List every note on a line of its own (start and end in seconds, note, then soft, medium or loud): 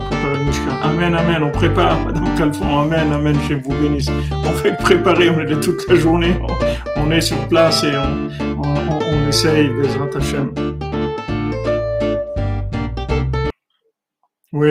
0.00 0.24 G1 medium
0.00 0.12 G4 medium
0.11 0.22 D3 medium
0.11 0.22 G3 medium
0.11 0.22 A#3 medium
0.11 0.22 D4 medium
0.11 0.23 G4 medium
0.11 0.33 A4 medium
0.34 0.67 A4 medium
0.46 1.33 D2 medium
0.46 0.68 D3 medium
0.46 0.68 A3 medium
0.46 0.68 D4 medium
0.46 0.68 F4 medium
0.46 0.68 A4 medium
0.70 0.83 G4 medium
0.82 0.94 D3 medium
0.82 0.94 A3 medium
0.82 0.94 D4 medium
0.82 0.94 F4 medium
0.82 0.94 A4 medium
0.82 1.38 A4 medium
1.18 1.29 D3 medium
1.18 1.30 A3 medium
1.18 1.30 D4 medium
1.18 1.30 F4 medium
1.18 1.30 A4 medium
1.18 1.28 D5 medium
1.39 1.55 A#4 medium
1.53 2.41 G1 medium
1.53 1.75 D3 soft
1.53 1.75 G3 medium
1.53 1.75 A#3 medium
1.53 1.76 D4 medium
1.53 1.76 G4 medium
1.53 1.78 A4 medium
1.76 1.91 G4 medium
1.90 2.01 D3 medium
1.90 2.01 G3 medium
1.90 2.02 A#3 medium
1.90 2.02 D4 medium
1.90 2.12 E4 medium
1.90 2.02 G4 medium
2.13 2.81 D4 medium
2.25 2.37 D3 medium
2.25 2.37 G3 medium
2.25 2.37 A#3 medium
2.25 2.38 D4 medium
2.25 2.38 G4 medium
2.62 3.49 D2 medium
2.62 2.83 D3 medium
2.62 2.83 G3 medium
2.62 2.84 A#3 medium
2.62 2.84 D4 medium
2.62 2.84 G4 medium
2.97 3.09 D3 medium
2.97 3.09 G3 medium
2.97 3.09 A#3 medium
2.97 3.10 D4 medium
2.97 3.10 G4 medium
3.34 3.45 D3 medium
3.34 3.46 G3 medium
3.34 3.46 A#3 medium
3.34 3.46 D4 medium
3.34 3.46 G4 medium
3.70 4.57 D2 medium
3.70 3.92 D3 medium
3.70 3.92 A3 medium
3.70 3.92 D4 medium
3.70 3.92 F4 medium
3.70 3.92 A4 medium
4.07 4.18 D3 medium
4.07 4.18 A3 medium
4.07 4.18 D4 medium
4.07 4.18 F4 medium
4.07 4.18 A4 medium
4.31 4.45 G4 medium
4.43 4.54 D3 medium
4.43 4.54 A3 medium
4.43 4.54 D4 medium
4.43 4.55 F4 medium
4.43 4.55 A4 medium
4.43 4.66 A4 medium
4.67 5.48 F5 medium
4.78 5.66 A1 medium
4.78 5.00 D3 medium
4.78 5.00 A3 medium
4.78 5.00 D4 medium
4.78 5.00 F4 medium
4.78 5.00 A4 medium
5.01 5.16 G4 medium
5.14 5.26 D3 medium
5.14 5.26 A3 medium
5.14 5.26 D4 medium
5.14 5.27 F4 medium
5.14 5.25 A4 medium
5.14 5.27 A4 medium
5.26 5.49 A#4 medium
5.51 5.63 D3 medium
5.51 5.63 A3 medium
5.51 5.63 D4 medium
5.51 5.63 F4 medium
5.51 5.63 A4 medium
5.62 5.89 G4 medium
5.87 6.74 A#1 medium
5.87 6.08 D3 medium
5.87 6.09 F3 medium
5.87 6.09 A#3 medium
5.87 6.09 D4 medium
5.87 6.34 F4 medium
5.87 6.09 A4 soft
6.24 6.35 D3 medium
6.24 6.35 F3 medium
6.24 6.35 A#3 medium
6.24 6.35 D4 medium
6.24 6.35 A4 medium
6.48 6.61 C5 medium
6.60 6.71 D3 medium
6.60 6.71 F3 medium
6.60 6.71 A#3 medium
6.60 6.71 D4 medium
6.60 6.71 A4 medium
6.60 6.67 D5 loud
6.86 6.96 D5 medium
6.96 7.82 A1 medium
6.96 7.17 C#3 medium
6.96 7.17 E3 medium
6.96 7.17 A3 soft
6.96 7.17 C#4 medium
6.96 7.17 G4 medium
7.31 7.42 C#3 medium
7.31 7.42 E3 medium
7.31 7.43 A3 medium
7.31 7.43 C#4 medium
7.31 7.43 G4 medium
7.56 7.69 C#5 medium
7.67 7.78 C#3 medium
7.67 7.78 E3 medium
7.67 7.79 A3 medium
7.67 7.79 C#4 medium
7.67 7.79 G4 medium
7.71 7.90 E5 medium
7.93 8.04 E5 medium
8.03 8.90 D2 medium
8.03 8.25 D3 medium
8.03 8.25 A3 medium
8.03 8.25 D4 medium
8.03 8.25 F4 medium
8.03 8.25 A4 medium
8.40 8.51 D3 medium
8.40 8.51 A3 medium
8.40 8.51 D4 medium
8.40 8.51 F4 medium
8.40 8.51 A4 medium
8.63 8.90 G4 medium
8.75 8.87 D3 medium
8.75 8.87 A3 medium
8.75 8.87 D4 medium
8.75 8.87 F4 medium
8.75 8.87 A4 medium
8.91 8.99 G#4 medium
9.00 10.03 A4 loud
9.11 9.98 A1 medium
9.11 9.32 C#3 soft
9.11 9.33 E3 medium
9.11 9.33 A3 medium
9.11 9.33 C#4 medium
9.11 9.33 G4 medium
9.34 9.46 F4 medium
9.46 9.59 C#3 medium
9.46 9.59 E3 medium
9.46 9.59 A3 medium
9.46 9.59 C#4 medium
9.46 9.71 E4 medium
9.46 9.60 G4 medium
9.69 9.84 F4 medium
9.82 9.95 C#3 medium
9.82 9.95 E3 medium
9.82 9.95 A3 medium
9.82 9.95 C#4 medium
9.82 10.19 G4 medium
9.82 9.95 G4 medium
10.19 11.06 D2 medium
10.19 10.41 D3 medium
10.19 10.41 A3 medium
10.19 10.41 D4 medium
10.19 10.41 F4 medium
10.19 10.42 A4 medium
10.56 10.67 D3 medium
10.56 10.67 A3 medium
10.56 10.67 D4 medium
10.56 10.68 F4 medium
10.56 10.68 A4 medium
10.81 10.92 G4 medium
10.92 11.03 D3 medium
10.92 11.03 A3 medium
10.92 11.04 D4 medium
10.92 11.04 F4 medium
10.92 11.04 A4 medium
10.92 11.16 A4 medium
11.17 11.53 A4 medium
11.28 12.15 A1 medium
11.28 11.49 D3 medium
11.28 11.49 A3 medium
11.28 11.49 D4 medium
11.28 11.50 F4 medium
11.28 11.50 A4 medium
11.52 11.65 C5 medium
11.64 11.75 D3 medium
11.64 11.75 A3 medium
11.64 11.76 D4 medium
11.64 11.76 F4 medium
11.64 11.76 A4 medium
11.64 12.20 D5 medium
12.00 12.12 D3 medium
12.00 12.12 A3 medium
12.00 12.12 D4 medium
12.00 12.12 F4 medium
12.00 12.12 A4 medium
12.36 12.65 G1 medium
12.36 12.58 D3 medium
12.36 12.58 G3 medium
12.36 12.58 A#3 medium
12.36 12.58 D4 medium
12.36 12.58 G4 medium
12.72 13.03 A#1 medium
12.72 12.84 D3 medium
12.72 12.84 G3 medium
12.72 12.84 A#3 medium
12.72 12.84 D4 medium
12.72 12.84 G4 medium
12.97 13.02 G4 medium
13.08 13.39 C2 medium
13.08 13.20 D3 medium
13.08 13.20 G3 medium
13.08 13.20 A#3 medium
13.08 13.20 D4 medium
13.08 13.21 G4 medium
13.08 13.17 A4 loud
13.33 13.51 A4 medium
13.44 13.51 D2 medium
13.44 13.51 D3 medium
13.44 13.51 A3 soft
13.44 13.51 D4 medium
13.44 13.51 F4 medium
13.44 13.51 A4 medium